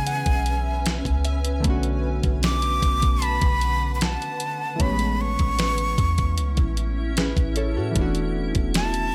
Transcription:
0.00 0.24 C#3 loud
0.00 1.58 E3 medium
0.00 1.59 G#3 medium
0.00 1.61 B3 medium
0.00 1.61 C#4 medium
0.00 1.62 C#4 medium
0.00 1.63 G#4 medium
0.00 4.76 B4 medium
0.00 1.61 E5 medium
0.00 1.25 G#5 loud
0.00 1.61 G#5 medium
0.07 2.00 F#5 medium
0.07 closed hi-hat medium
0.26 1.02 B1 loud
0.26 kick loud
0.26 closed hi-hat soft
0.46 closed hi-hat medium
0.86 snare loud
0.86 closed hi-hat medium
1.05 1.62 C#2 loud
1.05 kick medium
1.05 closed hi-hat soft
1.25 2.00 E5 medium
1.25 closed hi-hat soft
1.25 open hi-hat medium
1.45 closed hi-hat medium
1.60 4.74 D3 medium
1.60 4.75 A3 medium
1.64 2.21 B1 loud
1.64 4.77 D3 medium
1.64 4.76 B3 medium
1.64 4.78 C#4 medium
1.64 4.77 F#5 medium
1.64 4.77 A5 loud
1.64 kick loud
1.64 closed hi-hat medium
1.70 4.79 F#4 medium
1.83 closed hi-hat medium
2.23 2.81 B1 loud
2.23 kick medium
2.23 closed hi-hat medium
2.43 3.25 D6 loud
2.43 snare loud
2.43 closed hi-hat medium
2.62 closed hi-hat medium
2.82 3.40 B1 loud
2.82 kick loud
2.82 closed hi-hat medium
3.02 kick loud
3.02 closed hi-hat medium
3.22 5.16 A5 medium
3.22 3.95 B5 loud
3.22 closed hi-hat medium
3.41 4.18 B1 loud
3.41 kick loud
3.41 closed hi-hat soft
3.61 closed hi-hat medium
3.95 4.04 B5 medium
4.01 4.83 A5 loud
4.01 snare loud
4.01 closed hi-hat medium
4.22 closed hi-hat soft
4.40 closed hi-hat medium
4.76 7.90 E3 medium
4.76 7.91 A3 medium
4.76 closed hi-hat medium
4.80 5.37 A1 loud
4.80 7.92 B3 medium
4.80 7.93 C#4 medium
4.80 9.15 E4 medium
4.80 7.23 C#5 medium
4.80 9.15 E5 medium
4.80 5.23 B5 loud
4.80 kick loud
4.85 4.89 G4 medium
4.92 7.19 G#3 medium
4.99 closed hi-hat medium
5.21 6.78 C#6 loud
5.39 5.96 A1 loud
5.39 kick medium
5.39 closed hi-hat soft
5.59 8.02 B4 medium
5.59 snare loud
5.59 closed hi-hat medium
5.78 closed hi-hat medium
5.98 6.40 E2 loud
5.98 kick loud
5.98 closed hi-hat medium
6.18 kick loud
6.18 closed hi-hat medium
6.38 6.57 C#2 loud
6.38 closed hi-hat medium
6.57 7.33 A1 loud
6.57 kick loud
6.57 closed hi-hat soft
6.77 closed hi-hat medium
7.17 7.55 G#4 medium
7.17 7.55 B4 medium
7.17 snare loud
7.17 closed hi-hat medium
7.37 7.78 A1 loud
7.37 kick medium
7.37 closed hi-hat soft
7.56 8.31 A4 medium
7.56 7.76 A4 medium
7.56 7.75 C#5 medium
7.56 closed hi-hat medium
7.76 7.95 A2 loud
7.76 8.00 F#4 medium
7.76 8.14 A4 medium
7.91 9.15 E3 medium
7.91 9.15 A3 medium
7.96 8.53 E1 loud
7.96 9.15 B3 medium
7.96 9.15 D4 medium
7.96 9.15 F#5 loud
7.96 kick loud
7.96 closed hi-hat medium
8.01 9.15 F#4 medium
8.15 closed hi-hat medium
8.55 9.12 E1 loud
8.55 kick medium
8.55 closed hi-hat medium
8.74 9.15 A5 loud
8.74 snare loud
8.74 closed hi-hat medium
8.94 closed hi-hat medium

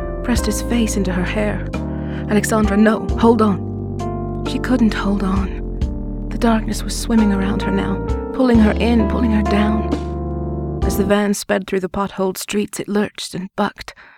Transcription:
0.00 0.32 E1 medium
0.00 0.38 F3 soft
0.00 0.38 C4 soft
0.00 0.38 E4 soft
0.00 0.13 F4 medium
0.00 0.38 G4 medium
0.00 0.12 D5 medium
0.00 0.38 E5 loud
0.36 1.30 A1 medium
0.36 1.69 G3 soft
0.36 1.69 C4 soft
0.36 1.70 D#4 medium
0.36 2.71 C5 medium
0.36 kick loud
0.36 closed hi-hat medium
1.26 1.69 G1 medium
1.26 closed hi-hat medium
1.73 2.60 D2 loud
1.73 2.33 F#3 soft
1.73 2.34 C4 soft
1.73 2.34 D#4 medium
1.73 cross-stick medium
1.73 closed hi-hat medium
2.63 3.09 A#3 medium
2.63 4.05 G4 medium
2.63 kick medium
2.63 closed hi-hat medium
3.09 4.94 G1 medium
3.09 3.70 A3 soft
3.09 3.70 A#3 soft
3.09 3.71 F4 medium
3.09 kick medium
3.09 closed hi-hat medium
3.99 4.43 A3 medium
3.99 4.47 F4 medium
3.99 closed hi-hat medium
4.45 5.81 D4 medium
4.45 7.60 A4 medium
4.45 cross-stick loud
4.45 closed hi-hat medium
4.92 5.33 F1 medium
5.36 5.78 F1 medium
5.36 kick medium
5.36 closed hi-hat medium
5.81 6.69 E1 medium
5.81 7.14 G3 soft
5.81 7.14 A#3 soft
5.81 7.14 D4 soft
5.81 kick loud
5.81 closed hi-hat medium
6.72 7.14 E1 medium
6.72 closed hi-hat medium
7.17 8.05 A1 loud
7.17 7.79 G3 soft
7.17 7.79 A#3 soft
7.17 7.80 C#4 medium
7.17 7.60 A#4 medium
7.17 cross-stick medium
7.17 closed hi-hat medium
7.62 8.06 D4 medium
7.62 8.10 A#4 medium
8.08 8.54 C4 medium
8.08 9.02 A4 medium
8.08 kick medium
8.08 closed hi-hat medium
8.54 10.78 D2 medium
8.54 9.15 F3 medium
8.54 9.15 C4 soft
8.54 8.98 E4 medium
8.54 kick loud
8.54 crash medium
8.99 9.43 G3 medium
8.99 9.46 E4 medium
9.45 10.79 A3 medium
9.45 10.86 F4 loud
9.45 closed hi-hat medium
9.92 snare loud
9.92 closed hi-hat medium
10.82 11.13 E1 medium
10.82 11.13 F3 soft
10.82 11.13 A#3 medium
10.82 11.13 C4 soft
10.82 11.13 E4 medium
10.82 11.13 G4 medium
10.82 kick medium
10.82 closed hi-hat medium

